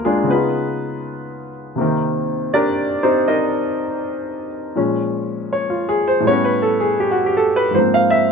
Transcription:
grand piano
Already playing: D2 C3 G#3 A#3 F4 A#4
0.05 G#3 D4 F4 G#4
0.24 C#3 B3
0.30 B3 D#4 F4 G#4 B4
0.35 F4
1.76 C3 A#3 C4
1.81 D#3
2.54 D4 G4 A#4 D5
3.03 C4 D#4 G4 C5
3.28 D#4 A#4 C5 D#5
4.75 A#2 F3 G#3 C#4
5.53 C#5
5.70 F4
5.89 G#4
6.08 C5
6.20 A2 G3
6.27 B3 C#5
6.31 C#4
6.44 B4
6.62 A4
6.80 G#4
7.00 G4
7.11 F#4
7.26 G4
7.37 A4
7.56 B4
7.71 G#2 F3 C5
7.79 A#3 C4
7.94 F5
8.10 E5

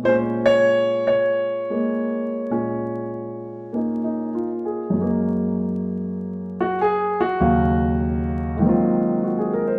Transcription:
grand piano
0.03 A#2 G#3 C5
0.08 C#4
0.46 C#5
1.07 C#5
1.70 G#3 A#3
2.50 A#2 G#3 C#4
3.73 A#3 C#4 D#4
4.04 D#4
4.35 F4
4.65 G#4
4.90 F#2 F#3
4.98 G#3 A#3
6.61 F#4
6.81 G#4
7.21 F#4
7.40 D#2 C#3 F#3 F5
8.57 G#2 D#3
8.62 F#3 A#3 C4
8.68 F4
9.24 F#4
9.38 G#4
9.53 A#4
9.67 C5

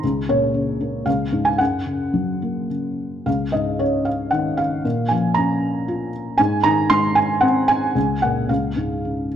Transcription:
felt piano
0.03 C#2
0.29 A#2 C#5
0.54 C#3
0.80 A#3
1.06 C#2 F5
1.32 G#2
1.45 G#5
1.58 F#2 F#5
1.86 C#3
2.14 F#3
2.42 A#3
2.70 C#3
3.26 C#2 F5
3.52 G#2 D#5
3.79 C#3 C#5
4.05 F5
4.31 D#3 F#5
4.57 F5
4.85 A#2
5.08 F3 G#5
5.34 C#4 A#5
5.88 F4
6.38 G#2 G#5
6.63 D#3 A#5
6.90 G#3 C6
7.15 G#5
7.41 C4 F#5
7.68 G#5
7.95 C#2
8.22 A#2 F#5
8.49 C#2 F5
8.76 G#2
9.05 C#3

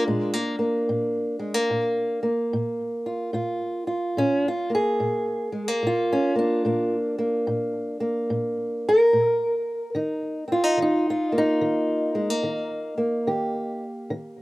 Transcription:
steel-string acoustic guitar
Already playing: D4 F4
0.08 A#2 G#3
0.34 A#3
0.59 A#3
0.89 A#2
1.39 G#3
1.54 A#3
1.70 A#2
2.23 A#3
2.53 A#2
3.06 F4
3.33 A#2 F4
3.87 F4
4.17 A#2 C#4
4.48 F4
4.70 A#3
4.75 G#4
5.00 A#2
5.52 G#3
5.68 A#3
5.83 A#2
5.87 F4
6.13 C#4
6.35 A#3 D4
6.65 A#2 A#3
7.18 A#3
7.47 A#2
8.00 A#3
8.30 A#2
8.89 A#4
9.13 A#2
9.95 D#3 D#4
10.48 C4
10.52 F4
10.64 D#4
10.77 D#3
10.82 D#4
11.10 F4
11.32 A#3
11.38 D#4
11.61 D#3
12.15 G#3
12.30 A#3
12.43 D#3
12.98 A#3
13.27 D#3 G4
14.10 D#3

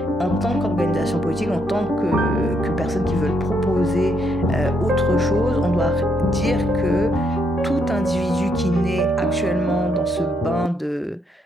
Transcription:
grand piano
Already playing: A#1 C4 D4 G4 C6 D6 G6
0.08 D4
0.30 G1
0.54 D4
0.78 G4
0.99 A#3
1.23 G4
1.44 A#3
1.67 G4
1.89 D4
2.12 D2 A#5 D6
2.18 G6
2.35 A#3
2.59 G4
2.82 A#3
3.05 F#1
3.29 F#4
3.52 A4
3.76 C#4
3.98 A4
4.21 C#4
4.43 F1
4.66 G#4
4.89 C5
5.12 D4
5.35 C5
5.57 D4
5.80 C5
6.02 G#4
6.22 C2
6.45 D4
6.69 C5
6.90 D4
7.12 E2
7.36 G4
7.58 C#5
7.81 B3
8.05 C#5
8.29 B3
8.52 D#2
8.76 G4
8.98 D5
9.22 D#4
9.44 D5
9.68 D#4
9.94 D5
10.17 G4
10.41 A#2

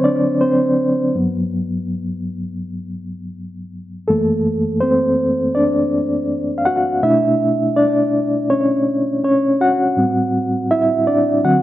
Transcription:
reed electric piano
Already playing: D3 F#3 C4 C5 C#5
0.04 D4 D5
0.41 C4 C5
1.15 G2 F#3 B3
4.08 F#2 E3 A3 A#3 A4
4.80 C4 C5
5.55 D4 D5
6.58 F5
6.65 F#4 F#5
7.03 B2 A3 D4 E4 E5
7.76 D4 D5
8.50 C#4 C#5
9.24 C#4 C#5
9.61 F#4 F#5
9.97 A2 G3 C4
10.71 E4 E5
11.07 D4 D5
11.44 D3 F#3 C4 F#4 F#5

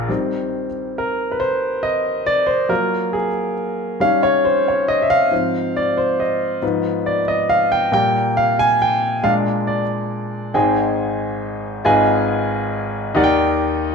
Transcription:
grand piano
Already playing: A#1 A#2 F4 G#4 A#4 D5 F5 G#5 A#5
0.08 D#3 G3 C4
0.98 A#4
1.32 B4
1.40 C5
1.83 D#5
2.26 D5
2.47 C5
2.69 F#3 A#3 F4 A#4
3.13 G#4
4.00 D#3 G3 C#4 F5
4.23 C#5
4.45 C5
4.68 C#5
4.88 D#5
5.02 E5
5.10 F5
5.31 G#2 F3 C4
5.77 D5
5.97 C5
6.20 D#5
6.62 G#2 F3 B3
7.06 D5
7.28 D#5
7.49 F5
7.72 G5
7.92 A#2 G3 A#3 G5
8.37 F5
8.59 G#5
8.82 G5
9.23 A#2 G#3 D4 F5
9.67 D5
10.54 G#1 G#2 G#4 C5 D#5 G5 G#5
11.85 G#1 G#2 F4 G#4 B4 D#5 G#5
13.15 D#2 D#3 D#4 G4 A#4 D5 F#5
13.24 G5

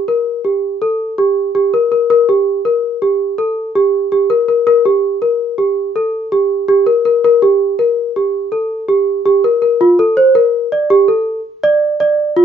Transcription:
celesta
0.08 A#4
0.44 G4
0.82 A4
1.18 G4
1.55 G4
1.74 A#4
1.92 A#4
2.10 A#4
2.29 G4
2.65 A#4
3.02 G4
3.38 A4
3.75 G4
4.12 G4
4.30 A#4
4.48 A#4
4.67 A#4
4.85 G4
5.22 A#4
5.58 G4
5.96 A4
6.32 G4
6.68 G4
6.86 A#4
7.05 A#4
7.24 A#4
7.42 G4
7.79 A#4
8.16 G4
8.52 A4
8.88 G4
9.26 G4
9.44 A#4
9.62 A#4
9.81 F4
9.99 A4
10.17 C5
10.35 A#4
10.72 D5
10.90 G4
11.08 A4
11.64 D5
12.00 D5
12.37 F4

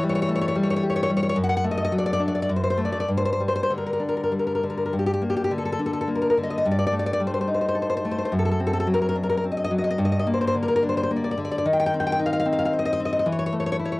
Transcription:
nylon-string guitar
Already playing: E3
0.03 G3
0.09 C#5
0.15 C#5
0.22 C#5
0.29 A3
0.35 C#5
0.41 C#5
0.48 C#5
0.55 G3
0.63 C#5
0.70 C#5
0.76 C#5
0.83 G4
0.90 C#5
0.96 C#5
1.03 C#5
1.10 G3
1.17 C#5
1.23 C#5
1.29 C#5
1.36 F#2
1.44 F#5
1.49 F#5
1.57 F#5
1.64 A3
1.71 D#5
1.78 D#5
1.85 D#5
1.92 F#3
1.99 D5
2.06 D5
2.13 D5
2.20 D4
2.28 D5
2.35 D5
2.42 D5
2.49 F#2
2.56 C5
2.64 C5
2.70 C5
2.78 A3
2.85 D5
2.92 D5
3.00 D5
3.08 G2
3.17 C5
3.25 C5
3.33 C5
3.40 G3
3.48 C5
3.56 C5
3.63 C5
3.70 D3
3.78 A#4
3.86 A#4
3.93 A#4
4.00 D4
4.09 A#4
4.17 A#4
4.23 A#4
4.32 G3
4.39 A#4
4.47 A#4
4.55 A#4
4.63 D3
4.70 A#4
4.77 A#4
4.85 A#4
4.93 G2
4.99 G4
5.06 G4
5.13 G4
5.21 A#3
5.30 G4
5.37 G4
5.44 G4
5.51 D3
5.58 A4
5.65 A4
5.72 A4
5.79 D4
5.86 A4
5.93 A4
6.01 A4
6.08 A#3
6.15 A#4
6.22 A#4
6.30 A#4
6.37 D3
6.43 D#5
6.50 D#5
6.58 D#5
6.65 G2
6.71 D5
6.79 D5
6.87 D5
6.92 A3
6.99 D5
7.06 D5
7.13 D5
7.20 G3
7.27 C5
7.34 C5
7.41 C5
7.47 D#4
7.54 C5
7.61 C5
7.68 C5
7.75 A4
7.82 C5
7.90 C5
7.97 C5
8.05 A3
8.11 C5
8.18 C5
8.25 C5
8.32 F#2
8.39 A4
8.45 A4
8.51 A4
8.60 C4
8.67 A4
8.73 A4
8.80 A4
8.87 F#3
8.94 A#4
9.02 A#4
9.09 A#4
9.16 D4
9.24 A#4
9.30 A#4
9.37 A#4
9.44 C4
9.52 D#5
9.57 D#5
9.64 D#5
9.71 F#3
9.78 D#5
9.84 D#5
9.91 D#5
9.98 G2
10.05 D#5
10.12 D#5
10.19 D#5
10.27 A#3
10.34 C5
10.41 C5
10.47 C5
10.55 D3
10.63 A#4
10.68 A#4
10.76 A#4
10.83 D4
10.89 C5
10.97 C5
11.03 C5
11.11 A#3
11.17 D5
11.24 D5
11.31 D5
11.38 D3
11.45 D5
11.52 D5
11.58 D5
11.66 D#3
11.73 G5
11.80 G5
11.86 G5
11.94 C4
12.00 G5
12.07 G5
12.12 G5
12.19 D#4
12.26 F5
12.33 F5
12.40 F5
12.45 C4
12.53 F5
12.59 F5
12.65 F5
12.73 C5
12.79 D#5
12.85 D#5
12.93 D#5
13.00 C4
13.05 D#5
13.13 D#5
13.19 D#5
13.26 E3
13.32 C#5
13.39 C#5
13.46 C#5
13.53 A3
13.60 C#5
13.66 C#5
13.72 C#5
13.79 E4
13.85 C#5
13.92 C#5

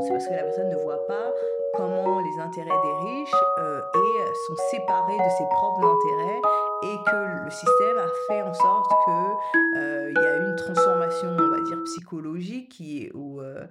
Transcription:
celesta
Already playing: C#4 B4 F5 G#5
0.10 F#4 F#5
0.26 C#5
0.43 A#4
0.59 C#5
0.76 A#4
0.93 C#5
1.09 A#4
1.26 C#5
1.42 A#4
1.59 C#5
1.74 A#4 G#5
1.90 C#5
2.06 F#4 A#5
2.70 C#5 F#5 C#6
3.33 C#5 F#5 D#6
3.94 A#4 C#6
4.58 C#5 F#5
4.88 A#5
5.19 C#5 F#5
5.51 A#5
5.82 G#4 B5
6.43 D#5 G#5 D#6
7.07 D#5 G#5 F6
7.66 B4 D#6
8.29 D#5 G#5
8.60 B5
8.90 D#5 G#5 B5
9.54 E4 G#6
10.16 B4 G#5 F#6
10.77 B4 G#5 E6
11.38 E4 E6

